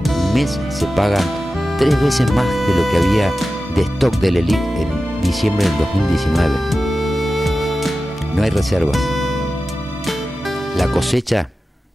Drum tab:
CC |x-----|------|------|------|
HH |x-xx-x|x-xx-x|x-xx-x|x-xx-x|
SD |---o--|---o--|---o--|---o--|
BD |o----o|o-o--o|o----o|o-o--o|

CC |------|
HH |x-xx-x|
SD |---o--|
BD |o----o|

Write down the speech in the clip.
mes se pagan tres veces más de lo que había de stock del ELIC en diciembre del 2019. No hay reservas. La cosecha,